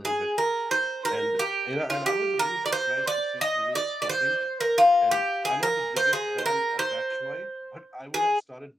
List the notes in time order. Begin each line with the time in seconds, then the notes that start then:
0.05 G#4
0.38 A#4
0.71 C5
1.05 A#4
1.39 G4
1.90 F4
2.06 G4
2.39 A#4
2.66 D5
2.73 C5
3.07 D5
3.41 D#5
3.75 D5
4.02 D5
4.09 C5
4.60 A#4
4.78 F4
5.11 G4
5.45 G#4
5.63 A#4
5.96 C5
6.13 G#4
6.38 C5
6.46 A#4
6.79 C5
8.14 G#4